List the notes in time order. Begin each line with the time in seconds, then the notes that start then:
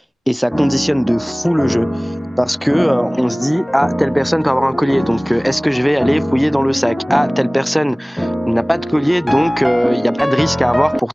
0.51 D#2 D#3 F#3
0.56 C#4
1.09 D#4
1.27 F#4
1.45 A#4
1.58 F#2 E3
1.66 G#3 A#3
2.68 C3 F#3
2.75 A#3 D#4
3.28 F4
3.41 F#4
3.54 A#4
3.68 C5
3.81 F2 F3 A#3 D#4
4.37 A#4
4.56 G#4
4.74 F4
4.89 D#2 D#3 F#3
4.94 C#4
5.46 D#4
5.74 F#4
6.00 F#2 E3 G#3 A#3
6.56 C4
6.69 C#4
6.83 E4
6.97 F#4
7.08 C3 F#3 A#3
7.13 D#4
8.17 F2 F3 A#3
8.22 D#4
8.74 F4
8.92 G#4
9.10 A#4
9.27 A#1 G#5
9.65 F5
9.83 G#3 A#3 C4 C#4 D#4
10.19 C#5
10.38 F1
10.74 D#5
10.92 G#3 A#3 C4 C#4 D#4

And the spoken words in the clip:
et ça conditionne de fou le jeu. Parce que euh, on se dit ah telle personne peut avoir un collier donc euh, est-ce que je vais aller fouiller dans le sac? Ah telle personne n'a pas de collier donc euh, il n'y a pas de risque à avoir pour